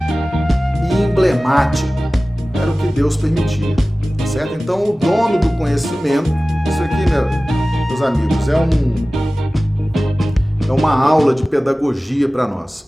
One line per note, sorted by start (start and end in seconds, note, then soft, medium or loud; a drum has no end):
0.00 0.27 D#2 loud
0.00 0.13 G5 loud
0.08 0.29 G3 medium
0.08 0.21 G3 medium
0.08 0.21 A#3 medium
0.08 0.23 D#4 medium
0.08 0.21 D#4 medium
0.08 0.24 G4 medium
0.08 0.24 A#4 medium
0.08 0.95 F5 loud
0.08 closed hi-hat medium
0.32 0.42 D#2 medium
0.32 0.49 D#2 medium
0.32 0.42 A#2 medium
0.32 0.47 F3 medium
0.32 0.41 D#4 soft
0.32 0.41 G4 medium
0.32 0.41 A#4 medium
0.50 0.87 C2 medium
0.50 kick loud
0.50 snare loud
0.50 closed hi-hat medium
0.74 0.82 D#2 medium
0.74 0.83 A#2 medium
0.74 0.88 D#3 medium
0.74 closed hi-hat medium
0.90 1.28 A#1 medium
0.90 1.11 C3 medium
0.90 1.03 G3 medium
0.90 1.03 A#3 medium
0.90 1.05 D#4 medium
0.90 1.03 D#4 medium
0.90 1.06 G4 medium
0.90 1.06 A#4 medium
0.90 closed hi-hat medium
0.94 2.57 D#5 medium
1.15 1.24 D#2 medium
1.15 1.24 A#2 medium
1.15 1.24 D#4 medium
1.15 1.24 G4 medium
1.15 1.23 A#4 medium
1.31 1.52 A#2 medium
1.31 closed hi-hat medium
1.56 1.72 D2 medium
1.56 1.65 D#2 medium
1.56 1.65 A#2 medium
1.56 closed hi-hat medium
1.72 2.10 C2 medium
1.72 1.93 G2 medium
1.72 1.85 G3 medium
1.72 1.85 A#3 medium
1.72 1.88 D#4 medium
1.72 1.86 D#4 medium
1.72 1.88 G4 medium
1.72 1.88 A#4 medium
1.72 snare medium
1.72 closed hi-hat medium
1.97 2.06 D#2 medium
1.97 2.06 A#2 medium
1.97 2.06 D#4 medium
1.97 2.05 G4 medium
1.97 2.05 A#4 medium
1.97 closed hi-hat soft
2.14 2.51 A#1 medium
2.14 2.34 A#2 medium
2.14 kick loud
2.14 snare loud
2.14 closed hi-hat medium
2.38 2.47 D#2 medium
2.38 2.47 A#2 medium
2.38 2.53 A#2 medium
2.38 closed hi-hat medium
2.54 2.92 G1 medium
2.54 2.76 G2 medium
2.54 2.67 G3 medium
2.54 2.67 A#3 medium
2.54 2.69 D#4 medium
2.54 2.67 D#4 medium
2.54 2.70 G4 medium
2.54 2.70 A#4 medium
2.54 open hi-hat medium
2.79 2.88 D#4 medium
2.79 2.88 G4 medium
2.79 2.87 A#4 medium
2.96 3.33 G#1 loud
2.96 3.17 D#3 medium
2.96 closed hi-hat medium
3.20 3.29 G#2 medium
3.20 3.29 D#3 medium
3.20 closed hi-hat medium
3.36 3.74 G1 medium
3.36 3.58 G3 medium
3.36 3.50 G#3 medium
3.36 3.50 C4 medium
3.36 3.52 D#4 medium
3.36 3.50 D#4 medium
3.36 3.52 G#4 medium
3.36 3.52 C5 loud
3.36 closed hi-hat medium
3.62 3.71 G#2 medium
3.62 3.71 D#3 medium
3.62 3.76 F3 medium
3.62 3.71 D#4 medium
3.62 3.70 G#4 medium
3.62 3.70 C5 medium
3.62 closed hi-hat soft
3.78 4.37 G#1 medium
3.78 kick loud
3.78 snare loud
3.78 closed hi-hat medium
4.03 4.12 G#2 medium
4.03 4.17 D#3 medium
4.03 4.12 D#3 medium
4.03 closed hi-hat medium
4.19 4.40 C3 medium
4.19 4.32 G#3 medium
4.19 4.32 C4 medium
4.19 4.34 D#4 medium
4.19 4.32 D#4 medium
4.19 4.35 G#4 medium
4.19 4.35 C5 loud
4.19 closed hi-hat medium
4.44 4.52 G#2 medium
4.44 4.52 D#3 medium
4.44 4.53 D#4 medium
4.44 4.53 G#4 medium
4.44 4.52 C5 medium
4.60 4.81 A#2 medium
4.60 closed hi-hat medium
4.84 4.93 A#2 medium
4.84 closed hi-hat soft
5.01 5.22 G2 medium
5.01 5.14 F3 medium
5.01 5.14 A#3 medium
5.01 5.14 D4 medium
5.01 5.17 D4 medium
5.01 5.17 F4 medium
5.01 5.18 A#4 medium
5.01 5.81 F5 loud
5.01 snare medium
5.01 closed hi-hat medium
5.25 5.35 A#2 medium
5.25 5.35 D4 medium
5.25 5.35 F4 medium
5.25 5.34 A#4 medium
5.25 closed hi-hat soft
5.42 5.80 A#1 medium
5.42 5.63 A#2 medium
5.42 kick loud
5.42 snare loud
5.42 closed hi-hat medium
5.66 5.76 A#2 medium
5.66 5.81 A#2 medium
5.66 closed hi-hat medium
5.83 6.05 G2 medium
5.83 5.96 F3 medium
5.83 5.96 A#3 medium
5.83 5.98 D4 medium
5.83 5.96 D4 medium
5.83 5.99 F4 medium
5.83 5.99 A#4 medium
5.83 open hi-hat medium
6.09 6.17 D4 medium
6.09 6.17 F4 medium
6.09 6.17 A#4 medium
6.25 6.84 D#2 loud
6.25 6.46 D#3 medium
6.25 7.52 G#5 loud
6.25 closed hi-hat medium
6.49 6.58 D#2 medium
6.49 6.58 A#2 medium
6.49 closed hi-hat medium
6.65 6.78 G3 medium
6.65 6.87 G3 medium
6.65 6.78 A#3 medium
6.65 6.81 D#4 medium
6.65 6.78 D#4 medium
6.65 6.81 G4 medium
6.65 6.82 A#4 medium
6.65 closed hi-hat medium
6.90 6.99 D#2 medium
6.90 7.06 D#2 medium
6.90 6.99 A#2 medium
6.90 7.05 F3 medium
6.90 6.99 D#4 medium
6.90 6.99 G4 medium
6.90 6.98 A#4 medium
6.90 closed hi-hat soft
7.06 7.44 C2 loud
7.06 kick loud
7.06 snare loud
7.06 closed hi-hat medium
7.31 7.40 D#2 medium
7.31 7.40 A#2 medium
7.31 7.46 D#3 medium
7.31 closed hi-hat medium
7.48 7.86 A#1 medium
7.48 7.69 C3 medium
7.48 7.61 G3 medium
7.48 7.61 A#3 medium
7.48 7.63 D#4 medium
7.48 7.61 D#4 medium
7.48 7.63 G4 medium
7.48 7.64 A#4 medium
7.48 8.32 A#5 loud
7.48 open hi-hat medium
7.72 7.82 D#2 medium
7.72 7.81 A#2 medium
7.72 7.81 D#4 medium
7.72 7.81 G4 medium
7.72 7.81 A#4 medium
7.72 closed hi-hat soft
7.89 8.10 A#2 medium
7.89 closed hi-hat medium
8.14 8.29 D2 medium
8.14 8.23 D#2 medium
8.14 8.23 A#2 medium
8.14 closed hi-hat soft
8.30 8.68 C2 loud
8.30 8.51 G2 medium
8.30 8.43 G3 medium
8.30 8.43 A#3 medium
8.30 8.45 D#4 medium
8.30 8.43 D#4 medium
8.30 8.45 G4 medium
8.30 8.46 A#4 loud
8.30 snare medium
8.30 closed hi-hat medium
8.55 8.64 D#2 medium
8.55 8.64 A#2 medium
8.55 8.63 D#4 medium
8.55 8.63 G4 medium
8.55 8.63 A#4 medium
8.55 closed hi-hat soft
8.72 9.09 A#1 loud
8.72 8.92 A#2 medium
8.72 kick loud
8.72 snare loud
8.72 closed hi-hat medium
8.96 9.05 D#2 medium
8.96 9.10 A#2 medium
8.96 9.05 A#2 medium
8.96 closed hi-hat medium
9.13 9.50 G1 medium
9.13 9.33 G2 medium
9.13 9.25 G3 medium
9.13 9.25 A#3 medium
9.13 9.28 D#4 medium
9.13 9.25 D#4 medium
9.13 9.28 G4 medium
9.13 9.28 A#4 loud
9.13 open hi-hat medium
9.37 9.46 D#4 medium
9.37 9.45 G4 medium
9.37 9.45 A#4 medium
9.37 closed hi-hat soft
9.54 9.91 G#1 loud
9.54 9.75 D#3 medium
9.54 snare medium
9.79 9.87 G#2 medium
9.79 9.87 D#3 medium
9.94 10.32 G1 medium
9.94 10.16 G3 medium
9.94 10.08 G#3 medium
9.94 10.07 C4 medium
9.94 10.09 D#4 medium
9.94 10.08 D#4 medium
9.94 10.10 G#4 medium
9.94 10.10 C5 medium
9.94 snare medium
10.19 10.28 G#2 medium
10.19 10.28 D#3 medium
10.19 10.34 F3 medium
10.19 10.28 D#4 medium
10.19 10.28 G#4 medium
10.19 10.27 C5 medium
10.19 snare medium
10.36 10.95 G#1 medium
10.36 kick loud
10.60 10.70 G#2 medium
10.60 10.74 D#3 medium
10.60 10.70 D#3 medium
10.60 snare medium
10.77 10.98 C3 medium
10.77 10.90 G#3 medium
10.77 10.90 C4 medium
10.77 10.92 D#4 medium
10.77 10.90 D#4 medium
10.77 10.93 G#4 medium
10.77 10.93 C5 loud
10.77 snare medium
11.02 11.10 G#2 medium
11.02 11.10 D#3 medium
11.02 11.11 D#4 medium
11.02 11.10 G#4 medium
11.02 11.10 C5 medium
11.18 11.39 A#2 medium
11.18 snare medium